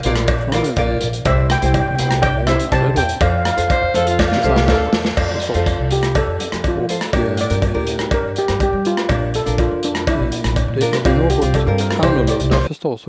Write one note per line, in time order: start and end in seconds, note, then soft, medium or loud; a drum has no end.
0.03 0.61 A#1 medium
0.03 0.34 F4 medium
0.03 0.34 A#4 medium
0.03 0.35 D5 loud
0.03 closed hi-hat medium
0.15 cross-stick medium
0.15 closed hi-hat medium
0.28 kick loud
0.28 closed hi-hat medium
0.28 cowbell loud
0.52 0.68 F4 medium
0.52 0.68 A#4 medium
0.52 0.68 D5 loud
0.52 cross-stick medium
0.52 closed hi-hat medium
0.64 closed hi-hat medium
0.76 0.96 A#1 medium
0.76 1.07 F4 medium
0.76 1.07 A#4 medium
0.76 1.07 D5 medium
0.76 kick medium
0.76 closed hi-hat medium
0.76 cowbell medium
1.01 1.20 A#1 medium
1.01 closed hi-hat medium
1.13 closed hi-hat medium
1.25 1.54 C2 loud
1.25 1.48 E4 medium
1.25 1.48 G4 medium
1.25 1.49 C5 medium
1.25 1.52 E5 medium
1.25 kick loud
1.25 closed hi-hat medium
1.25 cowbell medium
1.50 1.57 G5 loud
1.50 cross-stick medium
1.50 closed hi-hat medium
1.58 1.81 C2 medium
1.58 1.85 E4 medium
1.58 1.85 G4 medium
1.58 1.65 G5 medium
1.58 closed hi-hat medium
1.63 1.85 C5 medium
1.63 1.71 G5 medium
1.73 1.79 G5 medium
1.73 kick medium
1.73 closed hi-hat medium
1.73 cowbell medium
1.80 1.87 G5 medium
1.88 1.97 C2 medium
1.88 1.94 G5 medium
1.95 2.55 C2 medium
1.95 2.29 E4 medium
1.95 2.29 G4 medium
1.95 2.01 G5 medium
1.95 closed hi-hat medium
2.00 2.29 C5 medium
2.00 2.08 G5 medium
2.09 2.17 G5 medium
2.09 cross-stick medium
2.09 closed hi-hat medium
2.22 2.48 G5 loud
2.22 kick loud
2.22 closed hi-hat medium
2.22 cowbell medium
2.47 2.63 E4 medium
2.47 2.63 G4 medium
2.47 2.63 C5 medium
2.47 2.73 E5 medium
2.47 cross-stick medium
2.47 closed hi-hat medium
2.60 closed hi-hat medium
2.72 2.91 C2 medium
2.72 3.02 E4 medium
2.72 3.02 G4 medium
2.72 3.02 C5 medium
2.72 2.98 A5 loud
2.72 kick medium
2.72 closed hi-hat medium
2.72 cowbell medium
2.96 3.16 E2 medium
2.96 3.08 G5 loud
2.96 closed hi-hat medium
3.09 closed hi-hat medium
3.21 3.49 F2 loud
3.21 3.43 F4 medium
3.21 3.44 A4 medium
3.21 3.44 C5 medium
3.21 3.29 F5 medium
3.21 kick loud
3.21 closed hi-hat medium
3.21 cowbell medium
3.30 3.37 F5 medium
3.38 3.44 F5 medium
3.45 3.51 F5 medium
3.45 cross-stick medium
3.45 closed hi-hat medium
3.53 3.59 F5 medium
3.57 3.77 F2 medium
3.57 3.80 F4 medium
3.57 3.80 A4 medium
3.57 3.80 C5 medium
3.57 closed hi-hat medium
3.62 3.67 F5 medium
3.68 3.96 C5 loud
3.68 3.73 F5 medium
3.68 kick medium
3.68 closed hi-hat medium
3.68 cowbell medium
3.74 3.81 F5 medium
3.82 3.92 F2 medium
3.82 3.88 F5 medium
3.89 3.96 F5 soft
3.94 4.32 F2 medium
3.94 4.24 F4 medium
3.94 4.24 A4 medium
3.94 4.10 A4 medium
3.94 4.24 C5 medium
3.94 4.04 F5 medium
3.94 closed hi-hat medium
4.05 4.44 F4 medium
4.05 4.10 F5 soft
4.05 closed hi-hat medium
4.11 4.18 F5 medium
4.19 kick loud
4.19 snare medium
4.19 cowbell loud
4.28 4.34 F5 medium
4.28 snare medium
4.35 4.42 F5 medium
4.43 4.66 C2 medium
4.43 4.59 F4 medium
4.43 4.71 G4 medium
4.43 4.59 A4 medium
4.43 4.59 C5 medium
4.43 4.49 F5 medium
4.50 4.56 F5 medium
4.56 4.64 F5 medium
4.56 snare medium
4.66 4.90 D2 medium
4.66 4.98 F4 medium
4.66 4.98 A4 medium
4.66 5.18 A4 medium
4.66 4.98 D5 medium
4.66 4.72 F5 medium
4.66 kick medium
4.66 snare medium
4.66 cowbell medium
4.74 4.80 F5 medium
4.93 5.15 E2 medium
4.93 snare loud
5.05 snare medium
5.17 5.45 F2 medium
5.17 5.40 F4 medium
5.17 5.40 A4 medium
5.17 5.40 C5 medium
5.17 kick loud
5.17 crash medium
5.17 cowbell medium
5.42 closed hi-hat medium
5.54 5.73 F2 medium
5.54 6.13 F4 medium
5.54 6.13 A4 medium
5.54 6.13 C5 medium
5.54 closed hi-hat medium
5.66 kick medium
5.66 closed hi-hat medium
5.66 cowbell medium
5.79 6.16 C2 medium
5.91 6.17 G4 medium
5.91 closed hi-hat medium
6.03 cross-stick medium
6.03 closed hi-hat medium
6.15 6.62 A4 medium
6.15 kick medium
6.15 closed hi-hat medium
6.15 cowbell medium
6.27 6.37 F2 medium
6.40 closed hi-hat medium
6.52 6.71 F2 medium
6.52 cross-stick medium
6.52 closed hi-hat medium
6.64 kick medium
6.64 closed hi-hat medium
6.64 cowbell medium
6.68 7.12 F4 medium
6.77 6.96 F3 medium
6.89 7.04 F4 medium
6.89 7.04 A4 medium
6.89 7.04 C5 medium
6.89 closed hi-hat medium
7.01 cross-stick medium
7.01 closed hi-hat medium
7.13 7.42 G2 medium
7.13 7.36 D4 medium
7.13 7.36 G4 medium
7.13 7.36 A#4 medium
7.13 kick loud
7.13 closed hi-hat medium
7.13 cowbell loud
7.37 8.15 D5 loud
7.37 closed hi-hat medium
7.50 7.69 G2 medium
7.50 7.65 D4 medium
7.50 7.65 G4 medium
7.50 7.65 A#4 medium
7.50 closed hi-hat medium
7.62 kick medium
7.62 closed hi-hat medium
7.62 cowbell medium
7.74 8.13 D2 medium
7.74 8.34 D4 medium
7.74 8.34 G4 medium
7.74 8.34 A#4 medium
7.87 closed hi-hat medium
7.99 cross-stick medium
7.99 closed hi-hat medium
8.11 8.38 A#4 medium
8.11 kick loud
8.11 closed hi-hat medium
8.11 cowbell medium
8.23 8.33 G2 medium
8.36 8.60 G4 medium
8.36 closed hi-hat medium
8.48 8.68 G2 medium
8.48 cross-stick medium
8.48 closed hi-hat medium
8.60 8.87 G4 medium
8.60 kick medium
8.60 closed hi-hat medium
8.60 cowbell medium
8.73 8.92 G3 medium
8.85 9.37 F4 medium
8.85 closed hi-hat medium
8.97 cross-stick medium
8.97 closed hi-hat medium
9.09 9.38 A#1 medium
9.09 9.32 D4 medium
9.09 9.32 F4 medium
9.09 9.32 A#4 medium
9.09 kick loud
9.09 closed hi-hat medium
9.09 cowbell medium
9.34 9.60 A4 medium
9.34 closed hi-hat medium
9.46 9.65 A#1 medium
9.46 10.05 D4 medium
9.46 10.05 F4 medium
9.46 10.05 A#4 medium
9.46 closed hi-hat medium
9.58 9.85 F4 medium
9.58 kick medium
9.58 closed hi-hat medium
9.58 cowbell medium
9.71 10.09 F2 medium
9.83 10.07 D4 medium
9.83 closed hi-hat medium
9.95 cross-stick medium
9.95 closed hi-hat medium
10.07 11.03 E4 medium
10.07 kick loud
10.07 closed hi-hat medium
10.07 cowbell loud
10.19 10.29 A#1 medium
10.32 closed hi-hat medium
10.44 10.63 A#1 medium
10.44 cross-stick medium
10.44 closed hi-hat medium
10.56 kick medium
10.56 closed hi-hat medium
10.56 cowbell medium
10.68 10.87 A#2 medium
10.81 10.96 D4 medium
10.81 10.96 F4 medium
10.81 10.96 A#4 medium
10.81 closed hi-hat medium
10.93 cross-stick medium
10.93 closed hi-hat medium
11.05 11.34 C2 loud
11.05 11.28 C4 medium
11.05 11.28 F4 medium
11.05 11.31 F4 medium
11.05 11.28 G4 medium
11.05 kick loud
11.05 closed hi-hat medium
11.05 cowbell loud
11.30 11.53 G4 medium
11.30 closed hi-hat medium
11.42 11.61 C2 medium
11.42 11.57 C4 medium
11.42 11.57 F4 medium
11.42 11.57 G4 medium
11.42 closed hi-hat medium
11.54 11.80 A4 medium
11.54 kick medium
11.54 closed hi-hat medium
11.54 cowbell medium
11.67 11.95 G2 medium
11.67 12.03 C4 medium
11.67 12.03 F4 medium
11.67 12.04 A#4 medium
11.78 12.05 A#4 medium
11.78 closed hi-hat medium
11.91 cross-stick medium
11.91 closed hi-hat medium
12.03 12.13 C2 medium
12.03 12.67 C4 medium
12.03 12.67 E4 medium
12.03 12.67 G4 medium
12.03 12.29 C5 medium
12.03 kick loud
12.03 closed hi-hat medium
12.03 cowbell medium
12.15 12.25 C2 medium
12.27 12.53 D5 medium
12.27 closed hi-hat medium
12.40 12.59 C2 medium
12.40 closed hi-hat medium
12.51 12.59 C5 medium
12.51 kick medium
12.51 snare medium
12.51 cowbell medium
12.60 12.65 C5 medium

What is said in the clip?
hemifrån nu i, i några månader då. I samråd förstås. Och eh, eh, eh, det är ju något annorlunda förstås